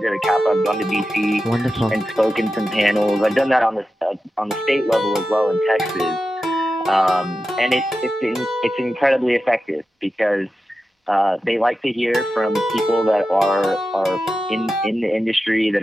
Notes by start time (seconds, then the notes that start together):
Already playing: C5
0.24 A4
0.66 G4
0.73 G4
0.82 G4
0.89 G4
0.94 G4
1.02 G4
1.10 G4
1.16 G4
1.23 G4
1.32 G4
1.39 G4
1.46 G4
1.52 G4
1.60 G4
1.68 G4
1.75 G4
1.82 G4
1.89 G4
1.95 G4
2.00 G4
2.09 G4
2.16 G4
2.23 G4
2.30 G4
2.37 G4
2.46 G4
2.53 G4
2.59 G4
2.67 G4
2.72 G4
2.81 G4
2.88 G4
2.96 G4
3.02 G4
3.08 G4
3.16 G4
3.24 G4
3.31 G4
3.39 G4
4.51 A4
4.92 B4
5.16 A4
5.80 G4
5.86 F#4 G4
6.00 F#4
6.43 E4
6.85 F#4
7.08 G4
7.44 G4
7.49 F#4
7.71 G4
7.92 A4
8.35 B4
12.15 A4
12.55 B4
12.70 B4
12.78 A4
13.41 G4
13.64 F#4
14.05 E4
14.27 F#4
14.69 G4